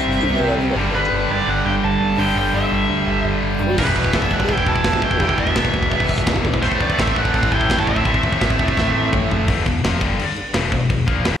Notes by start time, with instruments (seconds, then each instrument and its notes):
Already playing: distorted electric guitar C3 G3 C4, lead electric guitar E5
0.06 picked electric bass G1
0.23 picked electric bass C2
0.40 picked electric bass C2
0.58 picked electric bass C2
0.75 picked electric bass G1, distorted electric guitar G2 D3 G3
0.93 picked electric bass G1, lead electric guitar B4
1.12 picked electric bass G1
1.29 picked electric bass G1, lead electric guitar D5
1.47 picked electric bass G1, lead electric guitar F#5
1.65 picked electric bass G1, lead electric guitar G5
1.84 picked electric bass G1, lead electric guitar A5
2.01 picked electric bass G1
2.18 picked electric bass G1, distorted electric guitar G2 D3 G3, lead electric guitar G5
2.36 picked electric bass G1, lead electric guitar G5
2.53 picked electric bass G1, lead electric guitar E5
2.72 picked electric bass G1
2.90 picked electric bass D2
3.06 picked electric bass G1
3.24 picked electric bass G1
3.42 picked electric bass G1
3.60 picked electric bass F#1
3.78 picked electric bass E1, distorted electric guitar E2 B2 E3, lead electric guitar G3 B4, kick, crash, china
3.87 kick
3.96 picked electric bass E1, kick
4.04 kick
4.13 picked electric bass E1, lead electric guitar B3 E5, kick, snare, china
4.22 kick
4.31 picked electric bass E1, lead electric guitar D4 F#5, kick
4.40 kick
4.48 picked electric bass E1, lead electric guitar E4 G5, kick, china
4.58 kick
4.67 picked electric bass E1, lead electric guitar E4 A5, kick
4.76 kick
4.84 picked electric bass E1, kick, snare, china
4.93 kick
5.02 picked electric bass E1, lead electric guitar E4 G5, kick
5.11 kick
5.19 picked electric bass E1, distorted electric guitar E2 B2 E3, lead electric guitar E4 G5, kick, china
5.29 kick
5.38 picked electric bass E1, lead electric guitar B3 E5, kick
5.47 kick
5.55 picked electric bass E1, kick, snare, china
5.65 kick
5.74 picked electric bass B1, kick
5.83 kick
5.91 picked electric bass E1, kick, china
6.00 kick
6.09 picked electric bass E1, kick
6.18 kick
6.27 picked electric bass E1, kick, snare, china
6.36 kick
6.45 picked electric bass B1, kick
6.54 kick
6.62 picked electric bass A1, distorted electric guitar A2 E3 A3, lead electric guitar A3 C5, kick, china
6.72 kick
6.80 picked electric bass A1, lead electric guitar B3 D5, kick
6.90 kick
6.98 picked electric bass A1, lead electric guitar C4 E5, kick, snare, china
7.07 kick
7.16 picked electric bass A1, lead electric guitar D4 F#5, kick
7.25 kick
7.34 picked electric bass A1, lead electric guitar C4 F#5, kick, china
7.43 kick
7.51 picked electric bass A1, lead electric guitar E4 G5, kick
7.61 kick
7.70 picked electric bass A1, kick, snare, china
7.77 lead electric guitar F#4 A5, kick
7.87 picked electric bass A1, lead electric guitar C4 E5, kick
7.96 kick
8.05 picked electric bass A1, distorted electric guitar A2 E3 A3, kick, china
8.14 kick
8.23 picked electric bass A1, kick
8.32 kick
8.41 picked electric bass A1, kick, snare, china
8.50 kick
8.59 picked electric bass E1, kick
8.68 kick
8.77 picked electric bass A1, kick, snare
8.94 picked electric bass A1
9.13 picked electric bass A1, kick, mid tom
9.31 picked electric bass F#1, floor tom
9.48 picked electric bass E1, distorted electric guitar E2 B2 E3, kick, crash
9.66 picked electric bass E1, distorted electric guitar E2 B2, kick, crash
9.84 picked electric bass F1, distorted electric guitar F2 C3 F3, snare, crash
10.01 picked electric bass G1, distorted electric guitar G2 D3 G3, kick, crash
10.19 crash
10.36 crash
10.54 picked electric bass E1, distorted electric guitar E2 B2 E3, snare, crash
10.72 picked electric bass E1, distorted electric guitar E2 B2, kick, crash
10.89 picked electric bass E1, distorted electric guitar E2 B2, kick, crash
11.07 picked electric bass A#1, distorted electric guitar A#2 F3 A#3, kick, crash
11.25 picked electric bass E1, distorted electric guitar E2 B2 E3, snare, crash